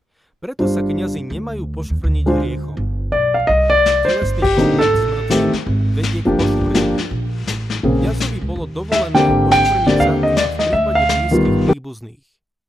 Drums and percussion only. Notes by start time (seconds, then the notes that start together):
3.49 brush sweep, kick
3.86 snare, hi-hat pedal
4.08 snare
4.21 brush sweep, kick
4.44 kick, ride
4.58 hi-hat pedal
4.81 snare
4.94 brush sweep, kick
5.30 snare, hi-hat pedal
5.53 snare
5.66 brush sweep, kick
6.03 snare, hi-hat pedal
6.39 brush sweep, kick, snare
6.62 kick
6.75 snare, hi-hat pedal
6.98 snare
7.11 brush sweep, kick
7.47 snare, hi-hat pedal
7.70 snare
7.84 brush sweep, kick
8.20 snare, hi-hat pedal
8.56 brush sweep, kick
8.92 snare, hi-hat pedal
9.15 snare
9.28 brush sweep, kick
9.51 snare, ride
9.64 hi-hat pedal
9.88 snare
10.00 brush sweep, kick
10.37 snare, hi-hat pedal
10.59 snare
10.73 brush sweep, kick
11.09 snare, hi-hat pedal
11.45 brush sweep, kick